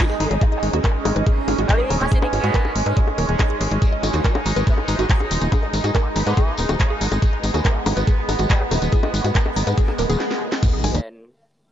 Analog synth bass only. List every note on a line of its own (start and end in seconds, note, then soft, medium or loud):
0.20 0.27 G#1 medium
0.31 0.38 G#1 medium
0.63 0.70 G#1 loud
0.73 0.81 D#2 medium
1.05 1.13 G#1 medium
1.16 1.23 G#1 medium
1.48 1.55 G#1 medium
1.59 1.66 G#1 medium
1.90 1.98 D#1 medium
2.01 2.08 D#1 medium
2.33 2.40 G#1 medium
2.44 2.51 G#2 medium
2.76 2.83 G#1 medium
2.86 2.93 G#2 medium
3.18 3.25 D#1 loud
3.29 3.36 D#1 medium
3.61 3.68 G#1 loud
3.71 3.79 G#1 medium
4.03 4.10 G#1 medium
4.14 4.21 D#2 medium
4.46 4.53 G#1 medium
4.56 4.64 G#1 medium
4.88 4.96 G#1 medium
4.99 5.06 G#1 medium
5.31 5.38 D#1 medium
5.41 5.49 D#1 medium
5.73 5.81 G#1 loud
5.84 5.91 G#2 medium
6.16 6.23 G#1 medium
6.27 6.34 G#2 medium
6.58 6.66 D#1 medium
6.69 6.76 D#1 medium
7.01 7.08 G#1 loud
7.12 7.19 G#1 medium
7.44 7.51 G#1 medium
7.54 7.62 D#2 medium
7.86 7.93 G#1 medium
7.97 8.04 G#1 medium
8.29 8.36 G#1 medium
8.39 8.47 G#1 medium
8.71 8.79 D#1 medium
8.82 8.89 D#1 medium
9.14 9.21 G#1 loud
9.24 9.32 G#2 medium
9.56 9.64 G#1 medium
9.67 9.74 G#2 medium
9.99 10.06 D#1 medium
10.10 10.17 D#1 medium
10.84 10.91 G#1 medium
10.95 11.02 D#2 medium